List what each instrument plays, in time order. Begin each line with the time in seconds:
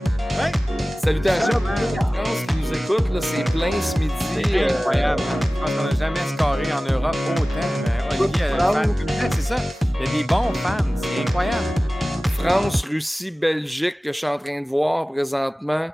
Already playing: grand piano G#3 C#4 F#4 C#5 F5
0.06 slap bass F#2, kick, closed hi-hat
0.19 clean electric guitar F#4 A#4 F5, closed hi-hat
0.30 slap bass F#1, open hi-hat
0.43 closed hi-hat
0.54 slap bass F#2, kick, clap, closed hi-hat
0.67 grand piano G#3 C#4 F4 F#4 A#4, clean electric guitar F#4 A#4 F5, closed hi-hat
0.79 slap bass F#1, open hi-hat
0.92 closed hi-hat
1.03 slap bass F#2, grand piano G#3 C#4 F#4 A#4 F5, kick, closed hi-hat
1.27 slap bass F#1, clean electric guitar F#4 A#4 F5, open hi-hat
1.41 grand piano G#3 C#4 F4 F#4 A#4, muted slap bass stroke, clap, closed hi-hat
1.52 slap bass F#2, grand piano G#3 C#4 F#4 C#5, kick, clap, closed hi-hat
1.65 clean electric guitar F#4 A#4 F5, closed hi-hat
1.76 slap bass F#1, grand piano F#3 B3 C#4 D#4, open hi-hat
1.90 closed hi-hat
2.01 slap bass B1, kick, closed hi-hat
2.14 clean electric guitar D#4 A#4 C#5
2.25 slap bass B2, open hi-hat
2.38 closed hi-hat
2.50 slap bass B1, kick, clap, closed hi-hat
2.62 grand piano F#3 B3 C#4 D#4 A#4, clean electric guitar D#4 A#4 D#5, closed hi-hat
2.74 slap bass B2, open hi-hat
2.87 closed hi-hat
2.98 slap bass B1, grand piano F#3 B3 C#4 D#4 A#4, kick, closed hi-hat
3.22 slap bass B2, clean electric guitar D#4 A#4 D#5, open hi-hat
3.35 grand piano F#3 B3 C#4 D#4 A#4, closed hi-hat
3.47 slap bass B1, grand piano F#3 B3 D#4 B4, kick, clap, closed hi-hat
3.60 clean electric guitar D#4 A#4 C#5, clap
3.71 slap bass D#2, grand piano F#3 C#4 D#4 C#5 F5, clean electric guitar F4 F#4 C#5, open hi-hat
3.85 closed hi-hat
3.96 slap bass D#2, kick, closed hi-hat
4.09 clean electric guitar F4 F#4 C#5, closed hi-hat
4.20 slap bass A#1, open hi-hat
4.34 closed hi-hat
4.45 slap bass D#2, kick, clap, closed hi-hat
4.57 grand piano F#3 C#4 D#4 F4 A#4, clean electric guitar F4 F#4 C#5, closed hi-hat
4.69 slap bass A#1, open hi-hat
4.82 closed hi-hat
4.93 slap bass D#2, grand piano F#3 C#4 D#4 A#4 F5, kick, closed hi-hat
5.18 slap bass A#1, clean electric guitar F4 F#4 C#5, open hi-hat
5.31 grand piano F#3 C#4 D#4 F4 A#4, clap, closed hi-hat
5.42 slap bass D#2, grand piano F#3 C#4 F4 C#5, kick, clap, closed hi-hat
5.55 clean electric guitar F4 F#4 C#5, closed hi-hat
5.66 slap bass C#3, grand piano G#3 C#4 D#4 F4 C#5, clean electric guitar F4 B4 C#5, open hi-hat
5.80 closed hi-hat
5.91 slap bass C#2, kick, closed hi-hat
6.04 clean electric guitar F4 B4 C#5
6.16 slap bass C#3, open hi-hat
6.29 closed hi-hat
6.40 slap bass C#2, kick, clap, closed hi-hat
6.53 grand piano G#3 C#4 D#4 F4 B4, clean electric guitar F4 B4 D#5, closed hi-hat
6.64 slap bass C#3, open hi-hat
6.77 closed hi-hat
6.89 slap bass C#2, grand piano G#3 C#4 D#4 F4 B4, kick, closed hi-hat
7.13 slap bass C#3, clean electric guitar F4 B4 C#5, open hi-hat
7.26 grand piano G#3 C#4 D#4 F4 B4, closed hi-hat
7.37 slap bass C#2, grand piano C#4 C#5, kick, clap, closed hi-hat
7.50 clean electric guitar F4 B4 C#5, clap
7.61 slap bass C#3, grand piano G#3 C#4 F#4 C#5 F5, open hi-hat
7.75 closed hi-hat
7.86 slap bass F#2, kick, closed hi-hat
7.99 clean electric guitar F#4 A#4 F5, closed hi-hat
8.11 slap bass F#1, open hi-hat
8.24 closed hi-hat
8.35 slap bass F#2, kick, clap, closed hi-hat
8.48 grand piano G#3 C#4 F4 F#4 A#4, clean electric guitar F#4 A#4 F5, closed hi-hat
8.59 slap bass F#1, open hi-hat
8.73 closed hi-hat
8.83 slap bass F#2, grand piano G#3 C#4 F#4 A#4 F5, kick, closed hi-hat
8.97 closed hi-hat
9.08 slap bass F#1, clean electric guitar F#4 A#4 F5 F#5, open hi-hat
9.21 grand piano G#3 C#4 F4 F#4 A#4, clap, closed hi-hat
9.33 slap bass F#2, clean electric guitar C#5, kick, clap, closed hi-hat
9.45 clean electric guitar F#4 A#4 F5, closed hi-hat
9.57 slap bass F#1, open hi-hat
9.70 closed hi-hat
9.81 slap bass B1, kick, closed hi-hat, tambourine
9.94 clean electric guitar D#4 A#4 C#5, tambourine
10.06 slap bass B2, open hi-hat, tambourine, high conga
10.19 closed hi-hat, tambourine
10.30 slap bass B1, kick, clap, closed hi-hat
10.43 grand piano F#3 B3 C#4 D#4 A#4, clean electric guitar D#4 A#4 C#5, closed hi-hat, tambourine
10.54 slap bass B2, open hi-hat, tambourine
10.68 closed hi-hat, tambourine, high conga, low conga
10.78 slap bass B1, grand piano F#3 B3 C#4 D#4 A#4, kick, closed hi-hat, tambourine
10.92 tambourine
11.03 slap bass B2, clean electric guitar D#4 A#4 C#5, open hi-hat, tambourine
11.16 grand piano F#3 B3 C#4 D#4 A#4, closed hi-hat, tambourine
11.27 slap bass B1, grand piano B3 B4, kick, clap, closed hi-hat, tambourine, high conga
11.40 clean electric guitar D#4 A#4 C#5, clap, tambourine
11.51 slap bass D#2, grand piano F#3 C#4 D#4 C#5 F5, clean electric guitar F4 F#4 C#5, open hi-hat, tambourine
11.64 closed hi-hat, tambourine
11.76 slap bass D#2, kick, closed hi-hat, tambourine
11.89 clean electric guitar F4 F#4 C#5, closed hi-hat, tambourine
12.01 slap bass A#1, open hi-hat, tambourine, high conga
12.14 closed hi-hat, tambourine
12.25 slap bass D#2, kick, clap, closed hi-hat
12.38 grand piano F#3 C#4 D#4 F4 A#4, clean electric guitar F4 F#4 C#5, closed hi-hat, tambourine
12.49 slap bass A#1, open hi-hat, tambourine
12.62 closed hi-hat, tambourine, high conga, low conga
12.74 slap bass D#2, grand piano F#3 C#4 D#4 A#4 F5, kick, closed hi-hat, tambourine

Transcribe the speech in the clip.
Oui. Salutations à la France qui nous écoute. C'est plein ce midi. C'est euh, incroyable, man. Je pense qu'on n'a jamais scoré en Europe autant. Euh, Olivier a fan. Comme je disais, c'est ça. Il y a des bons fans. C'est incroyable. France, Russie, Belgique que je suis en train de voir présentement.